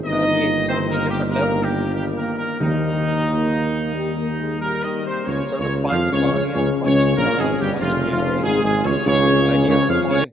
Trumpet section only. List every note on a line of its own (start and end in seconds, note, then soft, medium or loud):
0.05 0.64 D#5 loud
0.69 0.78 C5 medium
0.90 1.09 A#4 medium
1.10 1.20 G4 medium
1.31 1.61 A#4 medium
1.63 1.93 G4 medium
1.95 2.04 G4 medium
2.17 2.36 A#4 medium
2.37 2.59 A#4 medium
2.60 4.57 D#4 medium
4.60 4.81 A#4 medium
4.83 5.06 D#5 medium
5.05 5.26 C5 medium
5.27 5.57 C#5 medium
5.58 5.73 C#5 medium
5.89 6.10 F5 medium
6.12 6.32 C#5 medium
6.33 6.43 C#5 medium
6.54 6.68 C#5 medium
6.86 7.16 C#5 loud
7.17 7.37 A#4 loud
7.39 7.60 G#4 medium
7.60 7.70 G4 medium
7.81 8.10 F4 medium
8.11 8.41 F4 medium
8.43 8.62 G#4 loud
8.64 8.84 G#4 medium
8.85 9.06 C#5 medium
9.07 9.65 C#5 loud
9.69 9.88 C#5 medium
9.90 9.99 F5 medium
10.11 10.24 C#5 medium